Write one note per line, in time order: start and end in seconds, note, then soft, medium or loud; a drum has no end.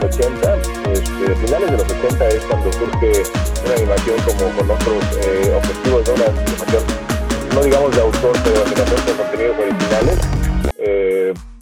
0.00 3.31 A#3 medium
0.00 3.31 F4 medium
0.00 0.08 C#5 loud
0.00 3.31 C#5 medium
0.00 kick medium
0.12 0.18 F4 medium
0.12 shaker medium
0.22 0.29 A#4 medium
0.22 closed hi-hat medium
0.33 0.39 F4 medium
0.43 0.50 F4 medium
0.43 kick loud
0.43 shaker soft
0.54 0.60 C#5 loud
0.64 0.70 F4 medium
0.64 closed hi-hat medium
0.75 0.81 F4 medium
0.75 closed hi-hat soft
0.85 0.91 D#5 medium
0.85 kick medium
0.95 1.02 F4 medium
0.95 shaker medium
1.05 1.12 F4 medium
1.05 closed hi-hat medium
1.16 1.22 F4 medium
1.26 1.33 A#4 medium
1.26 kick medium
1.37 1.43 F4 medium
1.47 1.54 F4 medium
1.47 closed hi-hat medium
1.58 1.64 F4 medium
1.68 1.75 F5 loud
1.68 kick medium
1.79 1.85 A#4 medium
1.79 shaker medium
1.89 1.95 D#5 medium
1.89 closed hi-hat medium
2.00 2.06 A#4 medium
2.10 2.16 A#4 medium
2.10 kick loud
2.10 shaker medium
2.20 2.27 F5 medium
2.31 2.37 A#4 medium
2.31 closed hi-hat medium
2.41 2.48 A#4 medium
2.41 closed hi-hat soft
2.51 2.58 G#5 medium
2.51 kick loud
2.62 2.68 A#4 medium
2.72 2.79 A#4 medium
2.72 closed hi-hat medium
2.83 2.89 A#4 medium
2.93 3.00 A#5 medium
2.93 kick loud
3.04 3.10 A#4 medium
3.14 3.20 A#4 medium
3.14 closed hi-hat medium
3.14 shaker medium
3.25 3.31 A#4 medium
3.25 shaker medium
3.35 9.14 G#3 medium
3.35 9.14 D#4 medium
3.35 6.65 B4 medium
3.35 3.41 D#5 medium
3.35 kick loud
3.35 snare soft
3.35 riser medium
3.45 3.52 G#4 medium
3.45 shaker medium
3.56 3.62 C#5 medium
3.56 closed hi-hat medium
3.66 3.72 G#4 medium
3.66 snare soft
3.76 3.83 G#4 medium
3.76 kick loud
3.76 shaker medium
3.87 3.93 D#5 medium
3.97 4.04 G#4 medium
3.97 snare medium
3.97 closed hi-hat medium
4.08 4.14 G#4 medium
4.08 closed hi-hat soft
4.18 4.25 D#5 medium
4.18 kick loud
4.18 snare soft
4.29 4.35 G#4 medium
4.29 shaker medium
4.39 4.45 C#5 medium
4.39 closed hi-hat medium
4.50 4.56 G#4 medium
4.60 4.66 G#4 medium
4.60 kick loud
4.70 4.77 D#5 medium
4.81 4.87 G#4 medium
4.81 snare medium
4.81 closed hi-hat medium
4.91 4.97 G#4 medium
5.01 5.08 D#5 loud
5.01 kick medium
5.01 snare medium
5.12 5.18 G#4 medium
5.12 shaker medium
5.22 5.29 C#5 medium
5.22 closed hi-hat medium
5.33 5.39 G#4 medium
5.43 5.50 G#4 medium
5.43 kick loud
5.43 shaker medium
5.54 5.60 D#5 medium
5.64 5.70 G#4 medium
5.64 snare medium
5.64 closed hi-hat medium
5.75 5.81 G#4 medium
5.75 closed hi-hat soft
5.85 5.91 D#5 medium
5.85 kick loud
5.85 snare medium
5.96 6.02 G#4 medium
6.06 6.12 C#5 medium
6.06 closed hi-hat medium
6.16 6.22 G#4 medium
6.16 snare medium
6.26 6.33 G#4 medium
6.26 kick loud
6.37 6.43 D#5 medium
6.47 6.54 G#4 medium
6.47 snare medium
6.47 closed hi-hat medium
6.47 shaker medium
6.58 6.64 G#4 medium
6.58 shaker medium
6.68 9.16 C#3 medium
6.68 6.75 D#5 loud
6.68 kick loud
6.68 snare medium
6.79 6.85 G#4 medium
6.79 shaker medium
6.89 6.95 C#5 medium
6.89 snare medium
6.89 closed hi-hat medium
7.00 7.06 G#4 medium
7.10 7.16 D#5 loud
7.10 kick loud
7.10 snare medium
7.10 shaker medium
7.21 7.27 G#4 medium
7.31 7.37 C#5 medium
7.31 snare medium
7.31 closed hi-hat medium
7.41 7.48 G#4 medium
7.41 closed hi-hat soft
7.51 7.58 D#5 loud
7.51 kick loud
7.51 snare medium
7.62 7.68 G#4 medium
7.62 shaker medium
7.72 7.79 C#5 medium
7.72 snare medium
7.72 closed hi-hat medium
7.83 7.89 G#4 medium
7.93 8.00 D#5 loud
7.93 kick loud
7.93 snare medium
8.04 8.10 G#4 medium
8.14 8.20 C#5 loud
8.14 snare medium
8.14 closed hi-hat medium
8.24 8.31 G#4 medium
8.35 8.41 D#5 loud
8.35 kick loud
8.35 snare medium
8.45 8.52 G#4 medium
8.45 snare medium
8.45 shaker medium
8.56 8.62 D#5 loud
8.56 snare medium
8.56 closed hi-hat medium
8.66 8.72 G#4 medium
8.66 snare medium
8.76 8.83 D#5 loud
8.76 kick loud
8.76 snare medium
8.76 shaker medium
8.87 8.93 G#4 medium
8.87 snare medium
8.97 9.04 D#5 loud
8.97 snare medium
8.97 closed hi-hat medium
9.08 9.14 G#4 medium
9.08 snare medium
9.08 closed hi-hat soft
9.18 9.25 D#5 loud
9.29 9.35 G#4 medium
9.39 9.46 D#5 loud
9.50 9.56 G#4 medium
9.60 9.66 D#5 loud
9.71 9.77 G#4 medium
9.71 high tom medium
9.81 9.87 D#5 loud
9.81 snare medium
9.91 9.98 G#4 medium
9.91 snare medium
10.01 10.21 D#1 loud
10.01 10.71 D#4 medium
10.01 10.71 A#4 medium
10.01 10.71 F#5 medium
10.01 kick loud
10.01 crash loud
10.01 sub drop medium
10.12 shaker medium
10.22 10.62 F#1 loud
10.22 closed hi-hat medium
10.33 kick loud
10.43 shaker soft
10.64 10.71 C#2 medium
10.64 open hi-hat medium